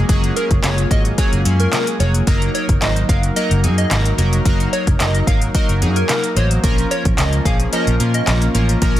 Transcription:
Already playing: G#3 A#3
0.09 F#1 F#3 A#3 C#4 F4 G#4, kick, closed hi-hat
0.24 closed hi-hat
0.36 F#3 A#3 C#4 G#4 A#4, closed hi-hat
0.51 F#1, kick, closed hi-hat
0.63 F#1 F#3 A#3 C#4 G#4 C#5, snare, clap, closed hi-hat
0.78 closed hi-hat
0.91 G#1 F#3 A#3 C#4 G#4 D#5, kick, closed hi-hat
1.05 closed hi-hat
1.18 F#3 A#3 C#4 G#4 C#5, kick, closed hi-hat
1.33 F#1, closed hi-hat
1.45 F#2 F#3 A#3 C#4 G#4, closed hi-hat
1.60 A#4, closed hi-hat
1.72 F#3 A#3 C#4 G#4 A#4, snare, clap, closed hi-hat
1.87 closed hi-hat
2.00 F1 F#3 A#3 C#4 G#4 C#5, closed hi-hat
2.14 closed hi-hat
2.27 F#1 F#3 A#3 D#4 A#4, kick, closed hi-hat
2.42 closed hi-hat
2.54 F#3 A#3 D#4 A#4 C#5, closed hi-hat
2.69 F#1, kick, closed hi-hat
2.82 G#1 F#3 A#3 D#4 C5 D#5, snare, clap, closed hi-hat
2.96 closed hi-hat
3.09 F#1 F#3 A#3 D#4 A#4 F5, kick, closed hi-hat
3.23 closed hi-hat
3.36 F#3 A#3 D#4 A#4 D#5, closed hi-hat
3.51 F#1, closed hi-hat
3.63 F#2 F#3 A#3 D#4 G#4, closed hi-hat
3.78 D#5, closed hi-hat
3.91 G#1 F#3 A#3 D#4 A#4, snare, clap, closed hi-hat
4.05 closed hi-hat
4.18 F1 F#3 A#3 D#4 A#4, closed hi-hat
4.33 closed hi-hat
4.45 F#1 F#3 A#3 D#4 A#4, kick, closed hi-hat
4.60 closed hi-hat
4.73 F#3 A#3 D#4 A#4 C#5, closed hi-hat
4.87 F#1, kick, closed hi-hat
5.00 F#1 F#3 A#3 D#4 A#4 D#5, snare, clap, closed hi-hat
5.15 closed hi-hat
5.27 G#1 F#3 A#3 D#4 A#4 F5, kick, closed hi-hat
5.42 closed hi-hat
5.55 F#3 A#3 D#4 A#4 D#5, kick, closed hi-hat
5.69 F#1, closed hi-hat
5.82 F#2 F#3 A#3 D#4 G#4, closed hi-hat
5.96 A#4, closed hi-hat
6.09 F#3 A#3 D#4 A#4, snare, clap, closed hi-hat
6.24 closed hi-hat
6.36 A1 F#3 A#3 D#4 C5 C#5, closed hi-hat
6.51 closed hi-hat
6.63 A#1 F3 A#3 C#4 F4 A#4, kick, closed hi-hat
6.78 closed hi-hat
6.91 F3 A#3 C#4 A#4 C#5, closed hi-hat
7.05 A#1, kick, closed hi-hat
7.18 C#2 F3 A#3 C#4 A#4 D#5, snare, clap, closed hi-hat
7.33 closed hi-hat
7.45 A#1 F3 A#3 C#4 G#4 F5, kick, closed hi-hat
7.60 closed hi-hat
7.73 F3 A#3 C#4 A#4 D#5, closed hi-hat
7.87 A#1, closed hi-hat
8.00 A#2 F3 A#3 C#4 A#4, closed hi-hat
8.14 D#5, closed hi-hat
8.27 A#1 F3 A#3 C#4 A#4, snare, clap, closed hi-hat
8.42 closed hi-hat
8.54 A1 F3 A#3 C#4 A#4, closed hi-hat
8.69 closed hi-hat
8.82 A#1 F3 A#3 C#4 A#4, kick, closed hi-hat
8.96 closed hi-hat

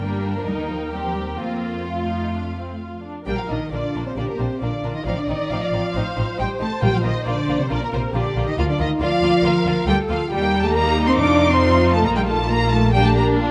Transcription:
Already playing: G1 A#4 G5
0.03 G3 A#3 D4
0.38 F3
0.47 D#2 G3 A#3 D#4 G5
0.59 D#3
0.70 F3
0.92 G3 C4 G4
1.04 F3
1.16 G3
1.39 F2 A#3 C4 F4 F5
1.86 A3 F4
2.10 D#4
2.34 D4
2.58 C4
2.81 F4
3.03 D4
3.25 A#1 G3 A#3 D4 G4 A#4 G5
3.37 F3 F4 F5
3.48 A#1 D#3 A#3 D4 D#4 D#5
3.72 A#1 D3 A#3 D4 F4 D5
3.94 A#1 A#3 D4
4.05 C3 C4 C5
4.17 A#1 D3 A#3 D4 G4 D5
4.28 A#2 A#3 A#4
4.39 A#1 C3 A#3 C4 D4 C5
4.61 A#1 D3 A#3 D4 F4 D5
4.83 A#1 A#3 D4
4.94 D#3 D#4 D#5
5.05 A1 F3 C4 D#4 F4 D5 F5
5.16 D3 D4 D5
5.28 A1 D#3 C4 D#4 D#5
5.50 A1 F3 C4 D#4 F4 F5
5.58 D#5
5.65 F5
5.73 A1 C4 D#4
5.95 A1 C4 D#4 C5
6.17 A1 C4 D#4
6.38 A1 G3 C4 D#4 G4 G5
6.60 A1 A3 C4 D#4 A4 A5
6.82 A#1 A#2 G3 A#3 F4 G4 G5
6.93 F3 F4 F5
7.04 A#1 D#3 A#3 D#4 F4 D#5
7.26 A#1 D3 A#3 D4 F4 D5
7.49 A#1 A#3 F4
7.60 C3 C4 C5
7.70 A#1 D3 A#3 D4 F4 A#4 D5
7.82 A#2 A#3 A#4
7.92 A#1 C3 A#3 C4 F4 C5
8.14 A#1 D3 A#3 D4 F4 G4 D5
8.36 A#1 A#3 F4
8.47 D#3 D#4 D#5
8.57 D2 F3 A#3 F4 F5
8.68 D3 D4 D5
8.79 D2 D#3 A#3 D#4 F4 D#5
9.00 D2 F3 A#3 F4 D5 F5
9.22 D2 A#3 F4
9.43 D2 A#3 F4 A#4
9.65 D2 A#3 F4
9.87 D2 G3 A#3 F4 G4 A4 G5
10.09 D2 F3 A#3 F4 F5
10.30 D#2 G3 D#4 G4 G5
10.42 A#3
10.53 G3
10.63 A3 A#3 A4 A5
10.74 G3 A#3 A#4 A#5
10.86 A#3
10.97 G3
11.07 A#3 C4 C5 C6
11.17 F2 A3 D4 F4 D5 D6
11.29 A3
11.40 A3
11.50 A3 C4 C5 C6
11.61 A3
11.73 A3
11.84 A3
11.94 A3 A4 A5
12.05 A#1 A#3 A#4 A#5
12.16 G3 A#3 G4 G5
12.27 A3 A#3 A4 A5
12.40 A#3
12.48 A#3 A#4 A#5
12.61 A#3
12.71 A3 A#3 A4 A5
12.83 A#3
12.93 G3 A#3 D4 G4 G5
13.04 A3 A#3 A4 A5
13.15 A#3 A#4 A#5
13.28 A#3
13.38 A#3 F4

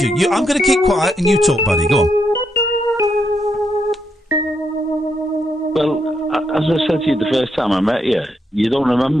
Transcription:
Already playing: F4
0.36 D#4
0.60 F#4
1.03 A4
1.25 G#4
1.58 A4
1.70 G#4
1.89 G#4
2.35 B4
2.56 A#4
3.00 G#4
4.31 D#4

